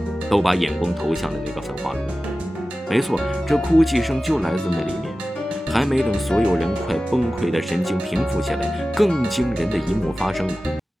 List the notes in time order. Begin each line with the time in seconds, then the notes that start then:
Already playing: D#2 A#3 A#4
0.06 G3 G4 A#4, high conga, maracas
0.21 D#3 C4 D#4 C5 D#5, high conga, high timbale, maracas
0.37 G3 D#4 G4 A#4 D#5, maracas
0.52 A#3 A#4, high conga, high timbale, low timbale, maracas
0.68 D#2 G3 C4 G4 A#4 C5, high conga, high timbale, maracas
0.84 D4 D5, high conga, maracas
0.99 G3 G4 A#4, high conga, high timbale, maracas
1.15 G#1, high conga, high timbale, low timbale, maracas
1.31 D#3 D#4 D#5, high conga, maracas
1.46 D#3 C#4 D#4 C#5 D#5, high conga, high timbale, maracas
1.61 F#3 B3 F#4 G#4 B4, high conga, maracas
1.77 C#4 C#5, high conga, high timbale, low timbale, maracas
1.93 C#2 C#3 C#4 D#4 C#5 D#5, high conga, maracas
2.08 F3 F4 G#4, high conga, high timbale, maracas
2.24 F3 F4 G#4, high conga, low timbale, maracas
2.40 F#2, high conga, low timbale, maracas
2.55 F3 F4 F#4, high conga, low timbale, maracas
2.71 C4 C5, high conga, high timbale, maracas
2.86 F#3 C#4 F4 F#4 C#5, high conga, maracas
3.02 D#4 D#5, high conga, high timbale, low timbale, maracas
3.17 C#2 F#3 C#4 F4 F#4 C#5, high conga, low conga, high timbale, maracas
3.33 high conga, low conga, maracas
3.42 E4 E5
3.48 F#3 F4 G#4 F5, high conga, high timbale, maracas
3.64 C#2, high conga, high timbale, low timbale, maracas
3.80 C#3 C#4 C#5, high conga, maracas
3.95 C#3 C#4 E4 C#5 E5, high conga, high timbale, maracas
4.11 D#4 D#5, high conga, maracas
4.26 E3 E4 G#4, high conga, high timbale, low timbale, maracas
4.42 F#2 C#3 C#4 C#5, high conga, maracas
4.57 E4 E5, high conga, high timbale, maracas
4.72 E3 E4 F#4, high conga, high timbale, maracas
4.88 G#2, high conga, low timbale, maracas
5.04 C3 C4 C5, high conga, maracas
5.20 C4 C5, high conga, high timbale, maracas
5.35 D#3 D4 D#4 G4 D5, high conga, maracas
5.51 high conga, high timbale, low timbale, maracas
5.60 D4 D5
5.67 D#2 D#3 D#4 G4 D#5, high conga, low conga, high timbale, maracas
5.82 high conga, low conga, maracas
5.98 D#3 D4 G4 D5, high conga, high timbale, maracas
6.13 C#2, high conga, high timbale, low timbale, maracas
6.29 C#3 C#4 F4 C#5 F5, high conga, maracas
6.44 C#3 C#4 C#5, high conga, high timbale, maracas
6.60 C#4 C#5, high conga, high timbale, maracas
6.76 F3 F4 A4, high conga, high timbale, maracas
6.91 F2 C#3 B3 C#4 B4 C#5, high conga, maracas
7.07 high conga, low timbale, maracas
7.22 E2 F3 F4 A4, high conga, low timbale, maracas
7.38 F#2, high conga, low timbale, maracas
7.53 C#3 C#4 C#5, high conga, low timbale, maracas
7.68 C4 C5, high conga, high timbale, maracas
7.84 F#3 C#4 F4 F#4 C#5, high conga, maracas
8.00 D#4 D#5, high conga, high timbale, low timbale, maracas
8.15 C#2 F#3 C#4 F4 F#4 C#5, high conga, low conga, high timbale, maracas
8.31 high conga, low conga, maracas
8.47 F#3 F4 G#4 F5, high conga, high timbale, maracas
8.62 D#2, high conga, high timbale, low timbale, maracas
8.77 C#3 C#4 C#5, high conga, maracas
8.93 C#3 C#4 D#4 C#5 D#5, high conga, high timbale, maracas
9.09 C#4 C#5, high conga, maracas
9.24 G3 G4 A#4, high conga, high timbale, low timbale, maracas
9.40 A#1 C#3 C4 C#4 C5 C#5, maracas
9.56 D#4 D#5, high conga, high timbale, maracas
9.71 G3 G4 A#4, high conga, high timbale, maracas
9.87 G#1, high conga, low timbale, maracas
10.02 C3 C4 C5, high conga, maracas
10.18 D4 D5, high conga, high timbale, maracas
10.33 D#3 D#4 G4 D#5, high conga, maracas
10.49 high conga, high timbale, low timbale, maracas
10.64 D#2 D#3 C4 D#4 G4 C5, high conga, low conga, high timbale, maracas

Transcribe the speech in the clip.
都把眼光投向了那个焚化炉。没错，这哭泣声就来自那里面。还没等所有人快崩溃的神经平复下来，更惊人的一幕发生了。